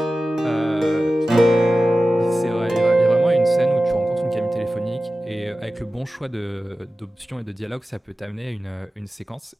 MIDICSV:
0, 0, Header, 1, 2, 480
1, 0, Start_track
1, 0, Tempo, 906344
1, 684, Tempo, 940439
1, 685, Time_signature, 3, 2, 24, 8
1, 2604, Tempo, 953895
1, 4390, End_track
2, 0, Start_track
2, 0, Title_t, "Steel-string acoustic guitar"
2, 0, Program_c, 0, 25
2, 0, Note_on_c, 0, 51, 68
2, 0, Note_on_c, 0, 63, 53
2, 0, Note_on_c, 0, 67, 42
2, 0, Note_on_c, 0, 70, 84
2, 194, Note_off_c, 0, 67, 0
2, 200, Note_on_c, 0, 67, 39
2, 425, Note_off_c, 0, 70, 0
2, 432, Note_on_c, 0, 70, 48
2, 652, Note_off_c, 0, 70, 0
2, 654, Note_off_c, 0, 63, 0
2, 656, Note_off_c, 0, 67, 0
2, 677, Note_on_c, 0, 46, 60
2, 683, Note_off_c, 0, 51, 0
2, 689, Note_on_c, 0, 53, 54
2, 698, Note_on_c, 0, 60, 53
2, 708, Note_on_c, 0, 61, 47
2, 727, Note_on_c, 0, 70, 72
2, 1366, Note_off_c, 0, 70, 0
2, 1399, Note_off_c, 0, 61, 0
2, 1401, Note_on_c, 0, 72, 67
2, 1433, Note_on_c, 0, 77, 62
2, 2999, Note_off_c, 0, 46, 0
2, 3010, Note_off_c, 0, 53, 0
2, 3019, Note_off_c, 0, 60, 0
2, 3712, Note_off_c, 0, 72, 0
2, 3744, Note_off_c, 0, 77, 0
2, 4390, End_track
0, 0, End_of_file